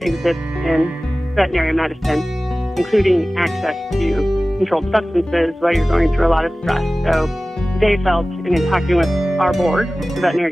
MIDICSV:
0, 0, Header, 1, 5, 480
1, 0, Start_track
1, 0, Tempo, 966184
1, 38, Time_signature, 2, 2, 24, 8
1, 1479, Tempo, 918836
1, 3399, Tempo, 949367
1, 5286, End_track
2, 0, Start_track
2, 0, Title_t, "Twelve-string acoustic guitar"
2, 0, Program_c, 0, 25
2, 7, Note_on_c, 0, 73, 56
2, 29, Note_off_c, 0, 73, 0
2, 31, Note_on_c, 0, 71, 76
2, 736, Note_off_c, 0, 71, 0
2, 1015, Note_on_c, 0, 66, 90
2, 1348, Note_off_c, 0, 66, 0
2, 1374, Note_on_c, 0, 67, 95
2, 1733, Note_off_c, 0, 67, 0
2, 1735, Note_on_c, 0, 66, 83
2, 1955, Note_off_c, 0, 66, 0
2, 1974, Note_on_c, 0, 67, 84
2, 2663, Note_off_c, 0, 67, 0
2, 2930, Note_on_c, 0, 65, 81
2, 3414, Note_off_c, 0, 65, 0
2, 3416, Note_on_c, 0, 68, 80
2, 3638, Note_off_c, 0, 68, 0
2, 3640, Note_on_c, 0, 66, 83
2, 4329, Note_off_c, 0, 66, 0
2, 4365, Note_on_c, 0, 70, 77
2, 4598, Note_off_c, 0, 70, 0
2, 4600, Note_on_c, 0, 74, 89
2, 4845, Note_off_c, 0, 74, 0
2, 4856, Note_on_c, 0, 73, 92
2, 5095, Note_off_c, 0, 73, 0
2, 5102, Note_on_c, 0, 71, 82
2, 5126, Note_off_c, 0, 71, 0
2, 5139, Note_on_c, 0, 73, 69
2, 5161, Note_off_c, 0, 73, 0
2, 5173, Note_on_c, 0, 71, 76
2, 5286, Note_off_c, 0, 71, 0
2, 5286, End_track
3, 0, Start_track
3, 0, Title_t, "Nylon-string guitar"
3, 0, Program_c, 1, 24
3, 40, Note_on_c, 1, 59, 60
3, 275, Note_on_c, 1, 66, 49
3, 507, Note_off_c, 1, 59, 0
3, 509, Note_off_c, 1, 66, 0
3, 513, Note_on_c, 1, 59, 51
3, 751, Note_off_c, 1, 59, 0
3, 759, Note_on_c, 1, 66, 46
3, 995, Note_off_c, 1, 66, 0
3, 1006, Note_on_c, 1, 59, 55
3, 1240, Note_off_c, 1, 59, 0
3, 1246, Note_on_c, 1, 59, 46
3, 1473, Note_off_c, 1, 59, 0
3, 1481, Note_on_c, 1, 59, 54
3, 1718, Note_off_c, 1, 59, 0
3, 1727, Note_on_c, 1, 59, 52
3, 1960, Note_off_c, 1, 59, 0
3, 1965, Note_on_c, 1, 55, 54
3, 2201, Note_on_c, 1, 62, 48
3, 2434, Note_off_c, 1, 62, 0
3, 2441, Note_off_c, 1, 55, 0
3, 2447, Note_on_c, 1, 55, 58
3, 2675, Note_off_c, 1, 55, 0
3, 2676, Note_on_c, 1, 62, 56
3, 2908, Note_off_c, 1, 62, 0
3, 2912, Note_on_c, 1, 56, 59
3, 3152, Note_on_c, 1, 59, 47
3, 3386, Note_on_c, 1, 53, 58
3, 3389, Note_off_c, 1, 59, 0
3, 3621, Note_off_c, 1, 53, 0
3, 3628, Note_on_c, 1, 59, 51
3, 3848, Note_off_c, 1, 56, 0
3, 3860, Note_off_c, 1, 59, 0
3, 3861, Note_on_c, 1, 54, 55
3, 4104, Note_on_c, 1, 61, 45
3, 4328, Note_off_c, 1, 54, 0
3, 4334, Note_on_c, 1, 54, 50
3, 4337, Note_off_c, 1, 61, 0
3, 4574, Note_off_c, 1, 54, 0
3, 4585, Note_on_c, 1, 49, 46
3, 4823, Note_off_c, 1, 49, 0
3, 4829, Note_on_c, 1, 54, 53
3, 5072, Note_on_c, 1, 61, 44
3, 5286, Note_off_c, 1, 54, 0
3, 5286, Note_off_c, 1, 61, 0
3, 5286, End_track
4, 0, Start_track
4, 0, Title_t, "Cello"
4, 0, Program_c, 2, 42
4, 16, Note_on_c, 2, 52, 49
4, 36, Note_off_c, 2, 52, 0
4, 39, Note_on_c, 2, 50, 82
4, 740, Note_off_c, 2, 50, 0
4, 4344, Note_on_c, 2, 49, 75
4, 4570, Note_off_c, 2, 49, 0
4, 4588, Note_on_c, 2, 54, 74
4, 4815, Note_off_c, 2, 54, 0
4, 4830, Note_on_c, 2, 54, 77
4, 5058, Note_off_c, 2, 54, 0
4, 5085, Note_on_c, 2, 50, 74
4, 5115, Note_off_c, 2, 50, 0
4, 5117, Note_on_c, 2, 52, 62
4, 5148, Note_off_c, 2, 52, 0
4, 5153, Note_on_c, 2, 50, 74
4, 5286, Note_off_c, 2, 50, 0
4, 5286, End_track
5, 0, Start_track
5, 0, Title_t, "Upright bass"
5, 0, Program_c, 3, 32
5, 37, Note_on_c, 3, 35, 88
5, 348, Note_off_c, 3, 35, 0
5, 513, Note_on_c, 3, 37, 68
5, 738, Note_off_c, 3, 37, 0
5, 763, Note_on_c, 3, 35, 64
5, 984, Note_off_c, 3, 35, 0
5, 1005, Note_on_c, 3, 35, 94
5, 1313, Note_off_c, 3, 35, 0
5, 1485, Note_on_c, 3, 42, 80
5, 1799, Note_off_c, 3, 42, 0
5, 1970, Note_on_c, 3, 31, 95
5, 2279, Note_off_c, 3, 31, 0
5, 2442, Note_on_c, 3, 38, 85
5, 2750, Note_off_c, 3, 38, 0
5, 2922, Note_on_c, 3, 29, 95
5, 3234, Note_off_c, 3, 29, 0
5, 3403, Note_on_c, 3, 29, 82
5, 3709, Note_off_c, 3, 29, 0
5, 3868, Note_on_c, 3, 30, 87
5, 4178, Note_off_c, 3, 30, 0
5, 4345, Note_on_c, 3, 37, 74
5, 4661, Note_off_c, 3, 37, 0
5, 4827, Note_on_c, 3, 30, 87
5, 5145, Note_off_c, 3, 30, 0
5, 5286, End_track
0, 0, End_of_file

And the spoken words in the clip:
exists in veterinary medicine, including access to controlled substances while you're going through a lot of stress. So they felt, and in talking with our board, the veterinary